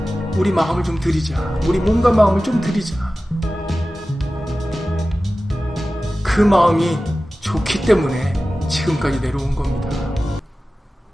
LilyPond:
<<
  \new Staff \with { instrumentName = "Tonewheel organ" } { \time 4/4 \key gis \minor \tempo 4 = 116 <dis b cis' ais'>4 r4. <dis b cis' ais'>4 <e gis dis' fis'>8~ | <e gis dis' fis'>4 r4. <e gis dis' gis'>4 r8 | <e gis dis' gis'>4. r4 <e gis dis' gis'>4 r8 | <cis ais b fis'>4. r4 <cis ais b cis'>4 r8 |
<cis ais b dis'>4. r4 <cis ais b cis'>4 <d b cis' eis'>8 | }
  \new Staff \with { instrumentName = "Fretless electric bass" } { \clef bass \time 4/4 \key gis \minor gis,8 fis,8 r16 b,,8. dis,8. b,,8. e,8 | e,8 r16 e8. b,,16 r8 e16 r8 e,16 r8 cis16~ | cis8 b,,8 r16 e,8. gis,8 b,,8 ais,,8 gis,,8 | gis,,8 r16 gis,8. dis,16 r8 gis,16 r8 gis,,16 r8 fis,16~ |
fis,8 dis,8 r16 gis,,8. b,,8. gis,,8. gis,,8 | }
  \new DrumStaff \with { instrumentName = "Drums" } \drummode { \time 4/4 hh8 hh16 hh16 <hh sn>8 hh16 bd16 hh16 hh16 <hh bd>8 <hh sn>8 <hho bd>8 | hh16 hh16 hh16 hh16 <hh sn>16 hh16 hh8 hh8 <hh bd>8 <hh sn>8 hho16 hh16 | <hh bd>8 <hh sn>16 hh16 <hh sn>8 hh16 bd16 hh16 hh16 <hh bd>8 <hh sn>8 hho8 | <hh bd>16 hh16 hh16 hh16 <hh sn>16 hh16 hh8 hh8 <hh bd>8 <hh sn>8 hho16 hh16 |
<hh bd>8 hh16 hh16 <hh sn>8 hh16 bd16 hh16 hh16 <hh bd>8 <hh sn>8 <hho bd>8 | }
>>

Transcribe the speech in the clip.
우리 마음을 좀 드리자. 우리 몸과 마음을 좀 드리자. 그 마음이 좋기 때문에 지금까지 내려온 겁니다.